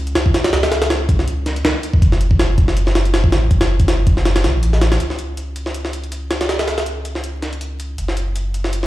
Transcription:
Already playing: sub bass C#2
0.07 closed hi-hat
0.15 snare, closed hi-hat
0.26 kick
0.34 snare, closed hi-hat
0.44 snare, closed hi-hat
0.53 sub bass C#2, snare, closed hi-hat
0.63 snare, closed hi-hat
0.72 snare, closed hi-hat
0.82 snare, closed hi-hat
0.90 snare, closed hi-hat
1.09 kick, closed hi-hat
1.19 snare
1.28 closed hi-hat
1.46 snare, closed hi-hat
1.56 closed hi-hat
1.65 snare, closed hi-hat
1.83 closed hi-hat
1.94 kick
2.02 sub bass F#1, kick, closed hi-hat
2.12 snare
2.21 closed hi-hat
2.31 kick
2.39 snare, closed hi-hat
2.58 kick, closed hi-hat
2.68 snare
2.77 closed hi-hat
2.87 snare
2.95 snare, closed hi-hat
3.05 closed hi-hat
3.14 snare, closed hi-hat
3.24 kick
3.32 sub bass A1, snare, closed hi-hat
3.51 sub bass F#1, kick, closed hi-hat
3.61 snare, closed hi-hat
3.80 kick, closed hi-hat
3.88 snare, closed hi-hat
4.07 kick, closed hi-hat
4.17 snare
4.25 snare, closed hi-hat
4.36 snare, closed hi-hat
4.44 sub bass C#2, snare, closed hi-hat
4.54 sub bass A1
4.63 closed hi-hat
4.73 snare
4.81 snare, closed hi-hat
4.92 snare, closed hi-hat
5.00 sub bass C#2, closed hi-hat
5.10 snare
5.19 closed hi-hat
5.37 closed hi-hat
5.56 closed hi-hat
5.66 snare
5.74 closed hi-hat
5.85 snare
5.93 closed hi-hat
6.04 closed hi-hat
6.12 closed hi-hat
6.31 snare, closed hi-hat
6.41 snare, closed hi-hat
6.49 snare, closed hi-hat
6.59 snare, closed hi-hat
6.68 snare, closed hi-hat
6.78 snare, closed hi-hat
6.86 closed hi-hat
7.05 closed hi-hat
7.15 snare
7.24 closed hi-hat
7.42 snare, closed hi-hat
7.53 closed hi-hat
7.61 closed hi-hat
7.80 closed hi-hat
7.98 sub bass F#1, closed hi-hat
8.08 snare
8.17 closed hi-hat
8.36 closed hi-hat
8.54 closed hi-hat
8.64 snare
8.73 closed hi-hat

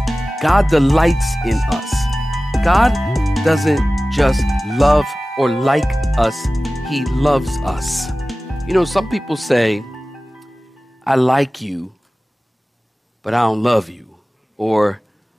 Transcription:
Already playing: 808-style bass E1
0.07 flute F#5, synth bell A5 A6, snare, closed hi-hat
0.18 closed hi-hat
0.27 synth bell G5 G6
0.38 closed hi-hat
0.48 808-style bass G1, synth bell B5 B6, kick, closed hi-hat
0.69 closed hi-hat
0.89 808-style bass E1, flute G5, synth bell A5 A6, kick, closed hi-hat
1.00 closed hi-hat
1.10 808-style bass E1, kick, closed hi-hat
1.20 synth bell G5 G6, closed hi-hat
1.30 closed hi-hat
1.41 synth bell F#5 F#6
1.51 808-style bass E1, flute A5, kick, open hi-hat
1.62 synth bell A5 A6, closed hi-hat
1.72 flute B5, snare, closed hi-hat
1.82 closed hi-hat
1.92 808-style bass E1, synth bell G5 G6, kick
2.03 closed hi-hat
2.13 synth bell A5 A6, closed hi-hat
2.33 808-style bass F#1, synth bell B5 B6, closed hi-hat
2.54 808-style bass C2, flute E5, synth bell G5 G6, kick, closed hi-hat
2.64 closed hi-hat
2.75 808-style bass C2, kick, closed hi-hat
2.85 synth bell A5 A6, closed hi-hat
2.95 synth bell B5 B6, closed hi-hat
3.05 808-style bass C3
3.16 808-style bass G2, flute G5, kick, closed hi-hat
3.26 closed hi-hat
3.36 flute F#5, synth bell A5 A6, snare, closed hi-hat
3.47 closed hi-hat
3.57 synth bell G5 G6
3.67 closed hi-hat
3.77 808-style bass C2, synth bell B5 B6, kick, closed hi-hat
3.98 closed hi-hat
4.18 808-style bass C2, flute G5, synth bell A5 A6, kick, closed hi-hat
4.29 closed hi-hat
4.39 808-style bass C2, kick, closed hi-hat
4.49 synth bell G5 G6, closed hi-hat
4.59 closed hi-hat
4.70 synth bell F#5 F#6
4.79 808-style bass C2, flute A5, kick, open hi-hat
4.90 synth bell A5 A6, closed hi-hat
5.00 flute G5, synth bell B5 B6
5.42 synth bell C5 C6
5.62 flute E5
5.83 808-style bass E1, ambient pad E3 B3 E4 G4, synth bell G5 G6, kick, closed hi-hat
5.93 closed hi-hat
6.03 808-style bass G1, kick, closed hi-hat
6.13 synth bell A5 A6, closed hi-hat
6.24 synth bell B5 B6, closed hi-hat
6.44 808-style bass E1, kick, closed hi-hat
6.55 closed hi-hat
6.65 synth bell A5 A6, snare, closed hi-hat
6.75 closed hi-hat
6.85 synth bell G5 G6
6.96 closed hi-hat
7.06 808-style bass G1, synth bell B5 B6, kick, closed hi-hat
7.27 closed hi-hat
7.47 808-style bass E1, synth bell A5 A6, kick, closed hi-hat
7.58 closed hi-hat
7.68 808-style bass E1, kick, closed hi-hat
7.78 synth bell G5 G6, closed hi-hat
7.88 closed hi-hat
7.99 synth bell F#5 F#6
8.09 808-style bass E1, kick, closed hi-hat
8.19 synth bell A5 A6, closed hi-hat
8.29 snare, closed hi-hat
8.40 closed hi-hat
8.49 808-style bass E1, synth bell G5 G6, kick
8.60 closed hi-hat
8.70 synth bell A5 A6, closed hi-hat
8.91 808-style bass F#1, synth bell B5 B6, closed hi-hat
9.11 ambient pad C3 C4 E4 G4, synth bell G5 G6
9.43 synth bell A5 A6
9.53 synth bell B5 B6
9.94 synth bell A5 A6
10.14 synth bell G5 G6
10.34 synth bell B5 B6
10.76 synth bell A5 A6
11.07 synth bell G5 G6
11.28 synth bell F#5 F#6
11.48 synth bell A5 A6
11.58 synth bell B5 B6
11.99 synth bell C5 C6

